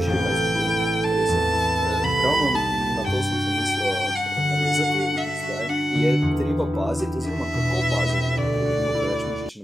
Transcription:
<<
  \new Staff \with { instrumentName = "Violin" } { \time 3/4 \key g \major \tempo 4 = 57 g''4 a''4 b''8 a''8 | g''4 fis''4 e''8 fis''8 | r4 e''4 d''4 | }
  \new Staff \with { instrumentName = "Harp" } { \time 3/4 \key g \major <a,, g a g' a'>16 a'16 e'16 a'16 c'16 e,16 e'16 a'16 c,16 g'16 ees'16 g'16 | g,16 fis'16 d'16 fis'16 d'16 d16 d'16 fis'16 d'16 fis'16 d'16 d16 | e,16 g'16 e'16 g'16 d'16 b,16 e'16 g'16 d,16 fis'16 e'16 fis'16 | }
>>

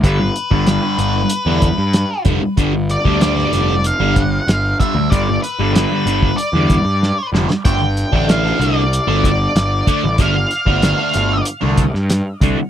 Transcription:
<<
  \new Staff \with { instrumentName = "Lead electric guitar" } { \time 4/4 \key g \mixolydian \tempo 4 = 94 b'4 b'2~ b'8 r8 | r8 d''8 d''4 f''4. e''8 | d''8 b'8 b'4 d''4. r8 | g''4 f''8 d''4 d''4. |
f''4 f''4 r2 | }
  \new Staff \with { instrumentName = "Distorted electric guitar" } { \clef bass \time 4/4 \key g \mixolydian <g, d g>16 r8 <g, d g>16 <g, d g>16 <g, d g>16 <g, d g>16 r8 <g, d g>16 r4 <g, d g>16 r16 | <g, d g>16 r8 <g, d g>16 <g, d g>16 <g, d g>16 <g, d g>16 r8 <g, d g>16 r4 <g, d g>16 r16 | <g, d g>16 r8 <g, d g>16 <g, d g>16 <g, d g>16 <g, d g>16 r8 <g, d g>16 r4 <g, d g>16 r16 | <d a d'>16 r8 <d a d'>16 <d a d'>16 <d a d'>16 <d a d'>16 r8 <d a d'>16 r4 <d a d'>16 r16 |
<d a d'>16 r8 <d a d'>16 <d a d'>16 <d a d'>16 <d a d'>16 r8 <d a d'>16 r4 <d a d'>16 r16 | }
  \new Staff \with { instrumentName = "Picked electric bass" } { \clef bass \time 4/4 \key g \mixolydian g,,8 r16 g,,8 r16 g,,8 r16 e,8 g,8 r16 f,,16 r16 | g,,8. d,8. f,,8. g,,8. g,,8 r16 d,16 | g,,8 r16 g,,8 r16 g,,8 r16 e,8 g,8 r16 f,,16 r16 | g,,8. a,,8. c,8. g,,8. g,,8 r16 a,,16 |
g,,8 r16 g,,8 r16 g,,8 r16 c,8 g,8 r16 c,16 r16 | }
  \new DrumStaff \with { instrumentName = "Drums" } \drummode { \time 4/4 <hh bd>8 hh16 bd16 <hh sn>8 hh8 hh8 <hh bd>8 <hh sn>8 <hh bd>8 | <hh bd>8 hh16 bd16 <hh sn>16 sn16 <hh sn>8 hh8 <hh bd>8 <hh sn>8 <hh bd>8 | <hh bd>8 hh8 <hh sn>8 hh16 bd16 hh8 <hh bd>8 sn8 sn16 sn16 | <hh bd>8 hh16 bd16 <hh sn>16 sn16 hh8 hh8 <hh bd>8 <hh sn>8 <hh bd>8 |
<hh bd>8 hh16 bd16 <hh sn>8 hh8 hh8 <hh bd>16 sn16 <hh sn>8 <hh bd>8 | }
>>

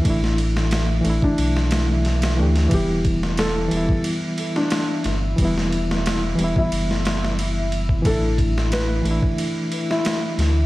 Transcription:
<<
  \new Staff \with { instrumentName = "Ambient pad" } { \time 4/4 \key e \minor \tempo 4 = 90 <e' e''>1 | <e' e''>1~ | <e' e''>1~ | <e' e''>1 | }
  \new Staff \with { instrumentName = "Felt piano" } { \time 4/4 \key e \minor r4. r16 d'2 r16 | g'8 r8 a'4 r8. d'8. r8 | r4. r16 e'2 r16 | a'8 r8 b'4 r8. e'8. r8 | }
  \new Staff \with { instrumentName = "Reed electric piano" } { \time 4/4 \key e \minor <e a d' e'>4. <e a d' e'>4~ <e a d' e'>16 <e a d' e'>16 r8 <e a d' g'>8 | <e g b e'>4. <e g b e'>2~ <e g b e'>8 | <e g b e'>4. <e g b e'>2~ <e g b e'>8 | <e a d' e'>4. <e a d' e'>2~ <e a d' e'>8 | }
  \new Staff \with { instrumentName = "Sub bass" } { \clef bass \time 4/4 \key e \minor a,,4. a,,8 b,,4. d,8 | e,,4. e,,8 r4. g,,8 | e,,4. e,,8 fis,,2 | a,,4. a,,8 r4. d,8 | }
  \new DrumStaff \with { instrumentName = "Drums" } \drummode { \time 4/4 <bd cymr>16 sn16 cymr16 sn16 <cymr sn>8 cymr16 bd16 cymr16 sn16 <cymr sn>8 <cymr sn>16 <cymr sn>8 <cymr sn>16 | <bd cymr>8 <bd cymr>16 sn16 <cymr sn>8 cymr16 bd16 cymr8 cymr16 sn16 <cymr sn>8 <cymr sn>8 | <bd cymr>16 sn16 cymr16 sn16 <cymr sn>8 cymr16 bd16 cymr16 sn16 <cymr sn>16 sn16 cymr8 cymr16 bd16 | <bd cymr>8 <bd cymr>16 sn16 <cymr sn>8 cymr16 bd16 cymr8 cymr16 sn16 <cymr sn>8 <cymr sn>8 | }
>>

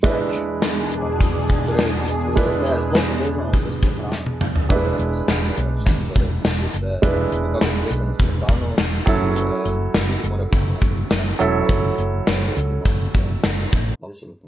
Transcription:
<<
  \new Staff \with { instrumentName = "Grand piano" } { \time 4/4 \key e \mixolydian \tempo 4 = 103 <gis d' e' b'>1 | <gis d' e' b'>2.~ <gis d' e' b'>8 r8 | <fis gis d' e' b'>1 | <gis d' e' b'>2.~ <gis d' e' b'>8 <fis cis' e' a'>8~ |
<fis cis' e' a'>2.~ <fis cis' e' a'>8 <fis cis' e' a'>8~ | <fis cis' e' a'>2.~ <fis cis' e' a'>8 r8 | }
  \new Staff \with { instrumentName = "Analog synth pad" } { \clef bass \time 4/4 \key e \mixolydian <e, b, d' gis'>1~ | <e, b, d' gis'>1 | r1 | r1 |
r1 | r1 | }
  \new Staff \with { instrumentName = "Fretless electric bass" } { \clef bass \time 4/4 \key e \mixolydian r1 | r1 | e,,8 e,,8 e,,8 b,,8 e,,8 e,,8 e,,8 fis,,8 | e,,8 e,,8 e,,8 b,,8 e,,8 e,,8 e,,8 fis,,8~ |
fis,,8 fis,,8 fis,,8 fis,,8 fis,,8 fis,,8 fis,,8 e,,8 | fis,,8 fis,,8 fis,,8 cis,8 fis,,8 fis,,8 fis,,8 a,,8 | }
  \new DrumStaff \with { instrumentName = "Drums" } \drummode { \time 4/4 <hh bd>8 hh8 <hh sn>8 hh8 <hh bd>8 <hh bd>8 <hh sn>8 hh8 | <hh bd>8 hh8 <hh sn>8 hh8 <hh bd>8 <hh bd>8 sn16 tommh16 toml16 tomfh16 | <hh bd>8 hh8 <hh sn>8 hh8 <hh bd>8 <hh bd>8 <hh sn>8 hh8 | <hh bd>8 hh8 <hh sn>8 hh8 <hh bd>8 <hh bd>8 <hh sn>8 <hh bd>8 |
hh8 hh8 <hh sn>8 hh8 <hh bd>8 <hh bd>8 <hh sn>8 hh8 | <hh bd>8 hh8 <hh sn>8 hh8 <hh bd>8 <hh bd>8 <hh sn>8 <hh bd>8 | }
>>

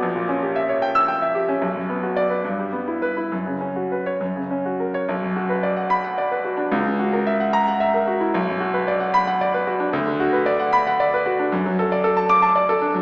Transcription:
\new Staff \with { instrumentName = "Grand piano" } { \time 6/8 \key b \minor \tempo 4. = 74 << { r4. r16 e'''8 r8. | r4 d''8 r4 b'8 | r4 r16 cis''16 r4 r16 cis''16 | r4. b''8 r4 |
r4. ais''8 r4 | r4. b''8 r4 | r4. b''8 r4 | \key d \major r4. d'''8 r4 | } \\ { ais,,16 ais,16 cis'16 g'16 e''16 cis''16 g''8 g''16 e''16 g'16 cis'16 | b,,16 fis,16 b16 fis'8 b'16 g,16 g16 b16 e'8 e'16 | fis,16 cis16 cis'16 fis'16 b'8 fis,16 cis16 cis'16 fis'16 ais'8 | b,,16 fis,16 fis'16 b'16 d''16 fis''8 fis''16 d''16 b'16 fis'16 d'16 |
cis,16 cis16 fis'16 ais'16 e''16 fis''8 fis''16 e''16 ais'16 fis'16 e'16 | b,,16 fis,16 fis'16 b'16 d''16 fis''8 fis''16 d''16 b'16 fis'16 d'16 | d,16 d16 fis'16 b'16 d''16 fis''8 fis''16 d''16 b'16 fis'16 d'16 | fis,16 fis16 a'16 d''16 a'16 a''8 a''16 d''16 a'16 d'16 fis16 | } >> }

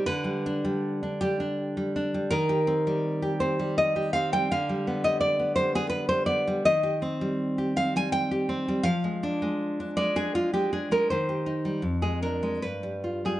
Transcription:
\new Staff \with { instrumentName = "Nylon-string guitar" } { \time 3/4 \key c \minor \tempo 4 = 81 << { b'4. g'8 r4 | bes'4. c''8 ees''8 f''16 g''16 | f''8. ees''16 d''8 c''16 aes'16 b'16 c''16 d''8 | ees''4. f''16 aes''16 g''4 |
f''4. d''16 aes'16 f'16 g'16 aes'16 bes'16 | c''4~ c''16 aes'16 bes'8 b'8. aes'16 | } \\ { d16 g16 d'16 g8 d'16 g16 d'8 g16 d'16 g16 | ees16 g'16 c'16 g8 g'16 c'16 g8 g'16 c'16 g16 | d16 g16 b16 g8 b16 g16 b8 g16 b16 g16 | ees16 g'16 c'16 g8 g'16 c'16 g8 g'16 c'16 g16 |
f16 aes16 d'16 aes8 d'16 aes16 d'8 aes16 d'16 aes16 | ees16 g'16 ees'16 g16 f,16 aes16 d'16 aes16 g,16 g16 f'16 g16 | } >> }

